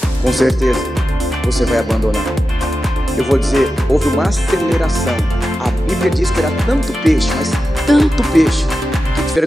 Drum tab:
HH |xxoxxxoxxxoxxxox|xxoxxxoxxxoxxxox|xxoxxxoxxxoxxxox|xxoxxxoxxxoxxxox|
CP |x--x--x-x--x----|x--x--x-x-----x-|x-----x-x--x--x-|x--x--x-x-----x-|
BD |o---o---o---o---|o---o---o---o---|o---o---o---o---|o---o---o---o---|

HH |xxoxxxoxxxoxxxox|
CP |x-x-x-x-x-x-x-x-|
BD |o---o---o---o---|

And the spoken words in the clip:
com certeza, você vai abandonar. Eu vou dizer, houve uma aceleração. A Bíblia diz que era tanto peixe, mas tanto peixe, que tiveram